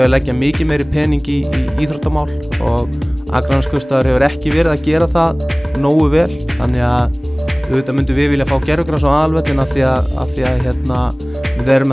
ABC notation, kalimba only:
X:1
M:4/4
L:1/16
Q:"Swing 16ths" 1/4=121
K:Cmix
V:1 name="Kalimba"
z D A z D C z D D z A d A z C D | z D A z D C z D D z A d z2 C D | z D A z D C z D D z A d A z C D | z D A z D C z D D z A d A z C D |
z D A z D C z D D z A d A z C D | z D A z D C z D D z A d A z C D |]